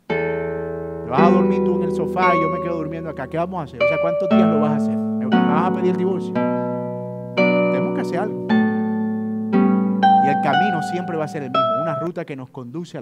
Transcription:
0.09 E2 A4
1.17 G3 B3 F#4 B4
2.22 C#5
3.80 D5
4.31 A2 E5
5.32 F#3 B3 C#4 F#5
6.35 B2
7.37 F#3 B3 D4 D5
8.49 A2 A5
9.53 G3 B3 C#4
10.03 G5
10.53 F#5
11.54 E5

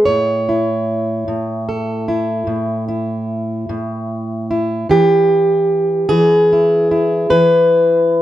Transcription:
0.05 A2 C#5
0.49 E4
1.28 A2
1.69 A4
2.08 E4
2.47 A2
2.88 E4
3.69 A2
4.51 E4
4.89 E3 G4
6.09 E3 G#4
6.53 E4
6.91 E4
7.30 E3 B4

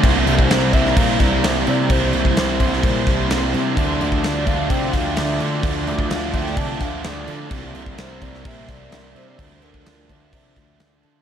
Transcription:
Already playing: C5
0.03 C2 C3 G3 A#3 C4 E4 A#5, kick, crash
0.25 C2 G3 C4, crash
0.39 kick
0.50 C2 C3 G3 A#3 C4 E4 C5, snare, crash
0.72 C2 G3 A#3 C4 E4 E5, kick, crash
0.86 snare
0.95 A#2 C3 G3 A#3 E4 F5, kick, crash
1.00 C4
1.18 C2 C4 D5, kick, snare, crash
1.23 G3
1.43 C2 C3 G3 A#3 C4 E4 C5, snare, crash
1.66 C3 G3 A#3 E4 D5, crash
1.89 C2 C3 G3 A#3 C4 E4 C5 C6, kick, crash
2.12 C2 G3 C4, crash
2.25 kick
2.36 C2 C3 G3 A#3 C4 E4 C5, snare, crash
2.59 C2 G3 A#3 C4 E4, kick, crash
2.73 snare
2.82 A#2 C3 G3 A#3 C4 E4, kick, crash
3.06 C2 G3 C4, kick, snare, crash
3.28 C2 C3 G3 A#3 E4, snare, crash
3.32 C4
3.53 C3 G3 A#3 E4, crash
3.76 D2 D3 F3 A3 D4 F4 D5, kick, crash
4.00 D2 A3 D4, crash
4.12 kick
4.23 D2 D3 F3 A3 D4 D5, snare, crash
4.45 D2 F3 A3 D4 F5, kick, crash
4.69 C3 D3 F3 A3 D4 G5, kick, crash
4.92 D2 A3 D4 F5, kick, snare, crash
5.15 D2 D3 F3 A3 D4 E5, snare, crash
5.39 D3 F3 A3 D4, crash
5.62 D2 D3 F3 A3 D4 D6, kick, crash
5.86 D2 A3 D4, crash
5.99 kick
6.08 D2 D3 F3 A3 D4, snare, crash
6.13 F5
6.32 D2 F3 A3 D4 G5, kick, crash
6.37 A3
6.46 snare
6.55 C3 D3 F3 A3 D4 A5, kick, crash
6.79 D2 A3 D4 F5, kick, snare, crash
7.02 D2 D3 F3 A3 D4 D5, snare, crash
7.27 D3 F3 A3 D4, crash
7.50 C2 C3 G3 A#3 C4 E4 A#4 E5 C6, kick, crash
7.74 C2 G3 C4, crash
7.86 kick
7.97 C2 C3 G3 A#3 C4 E4 C5, snare, crash
8.21 C2 G3 A#3 C4 E4 D5, kick, crash
8.34 snare
8.44 A#2 C3 G3 A#3 C4 E4 E5, kick, crash
8.68 C2 G3 C4 D5, kick, snare, crash
8.91 C2 C3 G3 A#3 C4 E4, snare, crash
9.15 C3 G3 A#3 E4 C5, crash
9.27 D5
9.37 D2 D3 F3 A3 D4 F4 C5, kick, crash
9.62 D2 A3 D4 A#4, crash
9.74 kick
9.85 D2 D3 F3 A3 D4, snare, crash
10.08 D2 F3 A3 D4 D5, kick, crash
10.31 C3 D3 F3 A3 D4 E5, kick, crash
10.55 D2 A3 D4, kick, snare, crash
10.78 D2 D3 F3 A3 D4, snare, crash
11.02 D3 F3 A3 D4, crash

